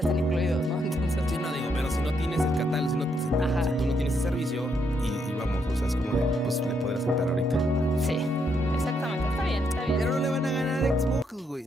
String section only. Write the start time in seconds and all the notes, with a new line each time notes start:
0.03 D#3 C#4 F#4 A#4
3.32 B3 D#4
7.53 D#3 C#4 F#4 A#4
10.82 B3 D#4